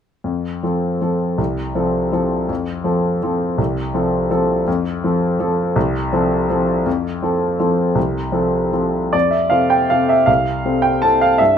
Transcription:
0.24 0.62 F2 soft
0.63 0.98 F3 soft
0.63 0.98 C4 soft
0.63 0.98 A4 soft
1.01 1.35 F3 soft
1.01 1.35 C4 soft
1.01 1.35 A4 soft
1.38 1.74 C2 soft
1.75 2.09 F3 soft
1.75 2.09 C4 soft
1.75 2.10 A4 soft
2.12 2.45 F3 soft
2.12 2.46 C4 soft
2.12 2.46 A4 soft
2.49 2.84 F2 soft
2.84 3.18 F3 soft
2.84 3.19 C4 soft
2.84 3.19 A4 soft
3.23 3.55 F3 soft
3.23 3.55 C4 soft
3.23 3.56 A4 soft
3.58 3.93 C2 soft
3.94 4.27 F3 soft
3.94 4.27 C4 soft
3.94 4.28 A4 soft
4.31 4.63 F3 soft
4.31 4.63 C4 soft
4.31 4.63 A4 soft
4.68 5.02 F2 medium
5.04 5.37 F3 soft
5.04 5.37 C4 soft
5.04 5.37 A4 soft
5.40 5.72 F3 soft
5.40 5.72 C4 soft
5.40 5.72 A4 soft
5.76 6.11 C2 medium
6.13 6.46 F3 soft
6.13 6.46 C4 soft
6.13 6.46 A4 soft
6.50 6.83 F3 soft
6.50 6.83 C4 soft
6.50 6.83 A4 soft
6.86 7.21 F2 medium
7.22 7.56 F3 soft
7.22 7.56 C4 soft
7.22 7.56 A4 soft
7.60 7.92 F3 soft
7.60 7.93 C4 soft
7.60 7.93 A4 soft
7.95 8.31 C2 soft
8.32 8.69 F3 soft
8.32 8.69 C4 soft
8.32 8.69 A4 soft
8.73 9.10 F3 soft
8.73 9.10 C4 soft
8.73 9.10 A4 soft
9.13 9.51 F2 soft
9.13 9.32 D5 medium
9.31 9.51 E5 soft
9.50 9.86 C3 soft
9.50 9.86 C4 soft
9.50 9.87 A4 soft
9.50 9.70 F5 medium
9.70 9.90 G5 medium
9.90 10.25 C3 soft
9.90 10.25 C4 soft
9.90 10.25 A4 soft
9.90 10.09 F5 medium
10.09 10.28 E5 medium
10.26 10.63 C2 soft
10.26 10.83 F5 medium
10.65 10.99 C3 soft
10.65 11.00 C4 soft
10.65 11.00 A4 soft
10.82 11.02 G5 medium
11.02 11.36 C3 soft
11.02 11.36 C4 soft
11.02 11.37 A4 soft
11.02 11.21 A5 medium
11.21 11.40 F5 medium
11.38 11.58 G2 soft
11.38 11.57 E5 medium

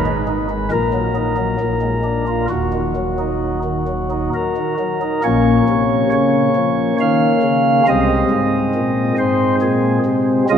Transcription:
0.00 0.69 G#1 medium
0.00 0.69 G#2 medium
0.00 0.69 B4 loud
0.06 0.26 G#3 medium
0.28 0.47 D#4 medium
0.50 0.68 G#3 medium
0.71 1.57 A#1 medium
0.71 1.57 A#2 medium
0.71 2.46 A#4 loud
0.94 1.13 F#3 medium
1.16 1.35 D#4 medium
1.37 1.56 F#3 medium
1.60 2.47 A#1 medium
1.60 2.47 A#2 medium
1.81 2.02 G#3 soft
2.04 2.24 D4 medium
2.28 2.47 F4 soft
2.50 4.28 D#1 medium
2.50 4.29 D#2 medium
2.50 4.74 F#4 medium
2.73 2.93 D#3 soft
2.96 3.16 F#3 soft
3.19 3.59 D#4 soft
3.64 3.85 D#3 soft
3.88 4.08 F#3 soft
4.11 4.30 D#4 soft
4.34 5.22 A#4 medium
4.57 4.77 D#3 soft
4.79 4.99 F#3 soft
5.02 5.21 D#4 soft
5.24 5.62 A#1 medium
5.24 5.61 A#2 medium
5.24 7.83 A#3 soft
5.24 7.83 C#4 soft
5.24 6.09 C#5 loud
5.69 6.06 C3 medium
6.12 6.49 C#3 medium
6.12 6.97 C#5 medium
6.56 6.93 F3 medium
7.00 7.37 D#3 medium
7.00 7.85 F5 loud
7.43 7.80 C#3 medium
7.88 8.25 C2 medium
7.88 8.25 C3 medium
7.88 10.45 G#3 soft
7.88 10.45 C4 soft
7.88 9.15 D#5 loud
8.30 8.68 G#2 medium
8.75 9.12 A#2 medium
9.18 9.55 G#2 medium
9.18 9.55 C5 medium
9.61 9.99 A#2 medium
9.61 9.98 G#4 medium
10.06 10.43 C3 medium
10.50 10.57 C#2 medium
10.50 10.57 C#3 medium
10.50 10.57 G#3 soft
10.50 10.57 F4 soft
10.50 10.57 D#5 loud

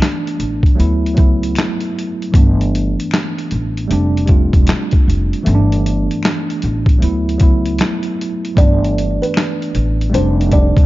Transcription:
0.00 0.68 E3 medium
0.00 0.69 A3 medium
0.00 0.70 B3 medium
0.00 0.71 D4 loud
0.00 finger snap medium
0.00 snare loud
0.00 closed hi-hat medium
0.27 closed hi-hat soft
0.40 0.76 A1 medium
0.40 closed hi-hat medium
0.63 kick medium
0.63 closed hi-hat soft
0.75 1.15 D2 medium
0.75 1.13 F#3 medium
0.75 1.14 A3 medium
0.75 1.15 B3 medium
0.80 1.16 E4 medium
0.80 closed hi-hat medium
1.06 closed hi-hat soft
1.14 2.26 F#3 medium
1.14 2.27 A3 medium
1.14 2.28 B3 medium
1.14 kick medium
1.14 closed hi-hat medium
1.18 1.54 C#2 medium
1.18 2.29 E4 medium
1.43 closed hi-hat medium
1.55 finger snap medium
1.55 snare loud
1.55 closed hi-hat medium
1.60 finger snap medium
1.81 closed hi-hat soft
1.99 closed hi-hat medium
2.22 closed hi-hat soft
2.32 2.94 G1 loud
2.32 3.81 E3 medium
2.32 3.81 A3 medium
2.32 3.82 B3 medium
2.32 kick loud
2.32 closed hi-hat medium
2.37 3.83 D4 medium
2.61 closed hi-hat soft
2.75 closed hi-hat medium
3.00 closed hi-hat soft
3.11 finger snap medium
3.11 snare loud
3.11 closed hi-hat medium
3.15 finger snap medium
3.38 closed hi-hat soft
3.51 3.88 A1 medium
3.51 closed hi-hat medium
3.77 closed hi-hat soft
3.88 4.50 F1 loud
3.88 4.25 G3 medium
3.88 4.26 A3 medium
3.88 4.27 C4 medium
3.88 closed hi-hat medium
3.92 4.28 D4 medium
4.17 closed hi-hat soft
4.26 5.38 G3 medium
4.26 5.39 A3 medium
4.26 5.40 C4 medium
4.26 kick medium
4.26 closed hi-hat medium
4.31 5.40 F4 medium
4.53 4.67 E1 medium
4.53 kick medium
4.53 closed hi-hat medium
4.67 finger snap medium
4.67 snare loud
4.67 closed hi-hat medium
4.70 finger snap medium
4.91 kick medium
4.91 closed hi-hat soft
5.08 5.30 F1 medium
5.08 closed hi-hat medium
5.33 closed hi-hat soft
5.43 6.06 G1 loud
5.43 6.92 E3 medium
5.43 6.93 A3 medium
5.43 6.93 B3 medium
5.43 closed hi-hat medium
5.48 5.55 C#4 medium
5.55 6.98 D4 loud
5.72 closed hi-hat soft
5.86 closed hi-hat medium
6.11 closed hi-hat soft
6.23 finger snap medium
6.23 snare loud
6.23 closed hi-hat medium
6.26 finger snap medium
6.50 closed hi-hat soft
6.62 6.99 A1 medium
6.62 closed hi-hat medium
6.86 kick medium
6.86 closed hi-hat soft
6.98 7.37 F#3 medium
6.98 7.38 A3 medium
6.98 7.38 B3 medium
6.98 closed hi-hat medium
7.03 7.38 D2 medium
7.03 7.39 E4 medium
7.29 closed hi-hat soft
7.38 7.77 C#2 medium
7.38 8.50 F#3 medium
7.38 8.51 A3 medium
7.38 8.51 B3 medium
7.38 kick medium
7.38 closed hi-hat medium
7.43 8.52 E4 medium
7.66 closed hi-hat medium
7.79 finger snap medium
7.79 snare loud
7.79 closed hi-hat medium
7.82 finger snap medium
8.03 closed hi-hat medium
8.21 closed hi-hat medium
8.45 closed hi-hat soft
8.55 9.17 G1 loud
8.55 10.04 E3 medium
8.55 10.05 A3 medium
8.55 10.05 B3 medium
8.55 9.18 D5 medium
8.55 kick loud
8.55 closed hi-hat medium
8.60 10.06 D4 medium
8.84 closed hi-hat soft
8.98 closed hi-hat medium
9.22 10.09 B4 medium
9.22 closed hi-hat soft
9.34 finger snap medium
9.34 snare loud
9.38 finger snap medium
9.38 closed hi-hat medium
9.62 closed hi-hat soft
9.75 10.11 A1 medium
9.75 closed hi-hat medium
10.01 closed hi-hat soft
10.10 10.48 G3 medium
10.10 10.49 A3 medium
10.10 10.50 C4 medium
10.14 10.73 F1 medium
10.14 10.51 D4 medium
10.14 10.49 C5 medium
10.14 closed hi-hat medium
10.41 closed hi-hat soft
10.49 10.86 G3 medium
10.49 10.86 A3 medium
10.49 10.86 C4 medium
10.49 kick medium
10.49 closed hi-hat medium
10.53 10.86 D4 medium
10.53 10.86 D5 medium
10.77 10.86 E1 medium
10.77 kick medium
10.77 closed hi-hat medium

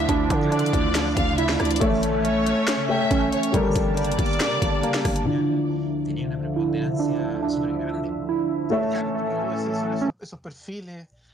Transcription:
0.00 1.77 D3 medium
0.00 1.78 D3 medium
0.00 1.78 F3 medium
0.00 1.77 D4 medium
0.00 1.78 D4 medium
0.00 1.37 E4 medium
0.00 1.78 F4 medium
0.09 0.29 D2 loud
0.09 0.51 D4 loud
0.09 kick loud
0.09 closed hi-hat medium
0.30 0.72 D3 loud
0.30 kick medium
0.30 closed hi-hat medium
0.52 1.81 D4 medium
0.52 1.13 D5 medium
0.52 closed hi-hat soft
0.59 closed hi-hat medium
0.66 closed hi-hat medium
0.73 1.15 D2 loud
0.73 kick loud
0.73 closed hi-hat medium
0.94 finger snap medium
0.94 snare loud
0.94 closed hi-hat medium
1.17 1.58 D2 loud
1.17 1.37 F5 loud
1.17 kick loud
1.17 closed hi-hat medium
1.38 1.81 E4 medium
1.38 1.59 E5 medium
1.38 closed hi-hat medium
1.48 finger snap medium
1.48 snare medium
1.60 1.81 D2 loud
1.60 1.80 D5 medium
1.60 cross-stick medium
1.60 closed hi-hat medium
1.65 closed hi-hat medium
1.71 closed hi-hat medium
1.76 2.86 A3 medium
1.76 closed hi-hat medium
1.81 2.54 A1 loud
1.81 2.23 A3 loud
1.81 3.52 A3 medium
1.81 3.52 C#4 medium
1.81 2.87 A4 medium
1.81 2.87 C#5 medium
1.81 2.88 E5 medium
1.81 kick loud
1.81 closed hi-hat medium
2.03 closed hi-hat medium
2.24 3.54 A3 medium
2.24 2.85 C#5 loud
2.24 closed hi-hat medium
2.47 closed hi-hat medium
2.67 finger snap medium
2.67 snare loud
2.67 closed hi-hat medium
2.89 3.54 A3 medium
2.89 3.53 A4 medium
2.89 3.54 C#5 medium
2.89 3.30 E5 medium
2.89 3.54 G5 medium
3.11 3.32 A1 loud
3.11 3.54 C#4 medium
3.11 kick medium
3.11 closed hi-hat medium
3.32 3.53 C#5 medium
3.32 closed hi-hat medium
3.43 closed hi-hat medium
3.52 3.75 G1 loud
3.52 5.22 G3 medium
3.52 3.96 G3 loud
3.52 5.25 G3 medium
3.52 5.25 A#3 loud
3.52 5.25 D4 medium
3.52 5.23 G4 medium
3.52 5.23 A4 medium
3.52 5.24 A#4 medium
3.52 5.25 A5 medium
3.52 kick loud
3.52 closed hi-hat medium
3.76 4.17 G1 loud
3.76 kick loud
3.76 closed hi-hat medium
3.97 5.27 G3 medium
3.97 5.23 D5 medium
3.97 closed hi-hat medium
4.04 closed hi-hat medium
4.12 closed hi-hat medium
4.19 4.39 G1 loud
4.19 kick loud
4.19 closed hi-hat medium
4.26 closed hi-hat medium
4.33 closed hi-hat soft
4.40 finger snap medium
4.40 snare loud
4.40 closed hi-hat medium
4.62 4.83 G1 loud
4.62 kick loud
4.62 closed hi-hat medium
4.83 5.27 A#3 medium
4.83 closed hi-hat medium
4.94 finger snap medium
4.94 snare loud
5.05 5.26 G1 loud
5.05 kick medium
5.05 cross-stick medium
5.05 closed hi-hat medium
5.05 open hi-hat loud
5.16 closed hi-hat medium
5.25 8.68 D2 medium
5.25 8.67 D3 medium
5.25 8.69 D3 medium
5.25 8.69 F3 medium
5.25 8.68 D4 medium
5.25 5.69 D4 loud
5.25 8.68 E4 medium
5.25 8.69 F4 medium
5.25 8.69 E5 medium
5.70 6.98 D4 medium
6.56 8.28 E4 medium
6.99 7.41 D4 medium
7.42 8.72 D4 medium
8.29 8.72 E4 medium
8.70 10.10 A2 medium
8.70 10.10 E3 medium
8.70 10.10 A3 medium
8.70 9.14 A3 loud
8.70 10.10 C#4 medium
8.70 10.10 A4 medium
8.70 10.10 C#5 medium
8.70 10.10 E5 medium
9.15 10.10 A3 medium
10.01 10.10 C#4 medium

